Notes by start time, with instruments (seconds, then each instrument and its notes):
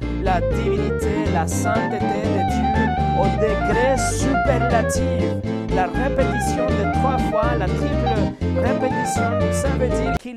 0.01 fretless electric bass A#1, steel-string acoustic guitar D3 F3 A#3 D4 G#4
0.25 fretless electric bass G#1, steel-string acoustic guitar D3 F3 A#3 D4 G#4
0.41 clarinet C5
0.51 fretless electric bass C2, steel-string acoustic guitar D3 F3 A#3 D4 G#4, clarinet A#4
0.66 clarinet G4
0.76 fretless electric bass D2, steel-string acoustic guitar D3 F3 A#3 D4 G#4, clarinet G#4
0.89 clarinet A#4
1.02 fretless electric bass D#2, steel-string acoustic guitar D#3 G3 C4 G4 A#4 C5, clarinet A4
1.15 clarinet D#4, muted fretless electric bass stroke
1.26 fretless electric bass F2, steel-string acoustic guitar D#3 G3 C4 G4 A#4 C5
1.51 fretless electric bass G2, steel-string acoustic guitar D#3 G3 C4 G4 A#4 C5
1.65 clarinet F5
1.75 fretless electric bass A#2, steel-string acoustic guitar D#3 G3 C4 G4 A#4 C5, clarinet A5
1.91 clarinet F#5
2.00 fretless electric bass A2, steel-string acoustic guitar D#3 G3 C4 G4 A4, clarinet G5
2.14 clarinet C5, muted fretless electric bass stroke
2.24 fretless electric bass G2, steel-string acoustic guitar D#3 G3 C4 G4 A4, clarinet D#5
2.38 clarinet G5
2.48 fretless electric bass D2, steel-string acoustic guitar D3 A3 C4 F#4 A4, clarinet F#5
2.63 clarinet G5
2.74 fretless electric bass D#2, steel-string acoustic guitar D3 A3 C4 F#4 A4, clarinet A5
2.87 clarinet F#5
2.97 fretless electric bass D2, steel-string acoustic guitar D3 F3 A#3 D4 G4, clarinet G5
3.22 fretless electric bass C2, steel-string acoustic guitar D3 F3 A#3 D4 G4
3.38 clarinet D#5
3.46 fretless electric bass A#1, steel-string acoustic guitar D3 F3 A#3 D4 G4, clarinet D5
3.60 clarinet F5
3.70 fretless electric bass A1, steel-string acoustic guitar D3 F3 A#3 D4 G4, clarinet A5
3.87 clarinet G5
3.96 fretless electric bass G1, steel-string acoustic guitar D3 F3 A#3 D4 G4, clarinet F5
4.11 clarinet A4
4.20 fretless electric bass A#1, steel-string acoustic guitar D3 F3 A#3 D4 G4, clarinet D5
4.34 clarinet F5
4.45 fretless electric bass C2, steel-string acoustic guitar C3 G3 A#3 E4 G4, clarinet E5
4.60 clarinet F5
4.70 fretless electric bass E2, steel-string acoustic guitar C3 G3 A#3 E4 G4, clarinet D5
4.83 clarinet C#5
4.95 fretless electric bass F2, steel-string acoustic guitar F3 C4 E4 A4, clarinet C5
5.19 fretless electric bass G2, steel-string acoustic guitar F3 C4 E4 A4
5.43 fretless electric bass A2, steel-string acoustic guitar F3 C4 E4 A4
5.68 fretless electric bass A1, steel-string acoustic guitar F3 C4 E4 A4
5.85 steel-string acoustic guitar C4 E4 A4
5.94 fretless electric bass A#1, steel-string acoustic guitar D3 F3 A#3 D4 G#4, clarinet G#5
6.09 clarinet C5
6.18 fretless electric bass C2, steel-string acoustic guitar D3 F3 A#3 D4 G#4, clarinet F5
6.32 clarinet G#5
6.41 fretless electric bass D2, clarinet G5
6.46 steel-string acoustic guitar D3 F3 A#3 D4 G#4
6.57 clarinet D#5, muted fretless electric bass stroke
6.68 fretless electric bass E2, steel-string acoustic guitar D3 F3 A#3 D4 G#4, clarinet D5
6.83 steel-string acoustic guitar A#3 D4 G#4, clarinet F5
6.93 fretless electric bass D#2, steel-string acoustic guitar D#3 G3 A#3 D4 G4, clarinet G5
7.18 fretless electric bass A#1, steel-string acoustic guitar D#3 G3 A#3 D4 G4
7.32 clarinet D#5, muted fretless electric bass stroke
7.43 fretless electric bass C2, steel-string acoustic guitar D#3 G3 A#3 D4 G4, clarinet D5
7.59 clarinet F4
7.67 fretless electric bass D2, steel-string acoustic guitar D#3 G3 A#3 D4 G4, clarinet A#4
7.81 steel-string acoustic guitar A#3 D4 G4, clarinet D5
7.92 fretless electric bass C2, steel-string acoustic guitar C3 G3 A#3 D#4 G4, clarinet D#5
8.07 clarinet G5
8.16 fretless electric bass D#2, steel-string acoustic guitar C3 G3 A#3 D#4 G4
8.30 muted fretless electric bass stroke
8.41 fretless electric bass F2, steel-string acoustic guitar F3 C4 D#4 A4
8.56 clarinet C5
8.66 fretless electric bass A2, steel-string acoustic guitar F3 C4 D#4 A4, clarinet D#5
8.80 steel-string acoustic guitar C4 D#4 A4, clarinet G5
8.90 fretless electric bass A#2, steel-string acoustic guitar D3 F3 A#3 D4 A4, clarinet A5
9.05 clarinet G5, muted fretless electric bass stroke
9.16 fretless electric bass G2, steel-string acoustic guitar D3 F3 A#3 D4 A4, clarinet F5
9.31 clarinet D#5
9.40 fretless electric bass F2, steel-string acoustic guitar D3 F3 A#3 D4 A4, clarinet D5
9.65 fretless electric bass D2, steel-string acoustic guitar D3 F3 A#3 D4 A4
9.79 steel-string acoustic guitar A#3 D4 A4
9.89 fretless electric bass A1, steel-string acoustic guitar D#3 G3 C4 G4 A4, clarinet D#5
10.05 clarinet F5
10.13 fretless electric bass D#2, steel-string acoustic guitar D#3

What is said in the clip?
la divinité, la sainteté de Dieu au degré superlatif. La répétition de trois fois, la triple répétition, ça veut dire qu'il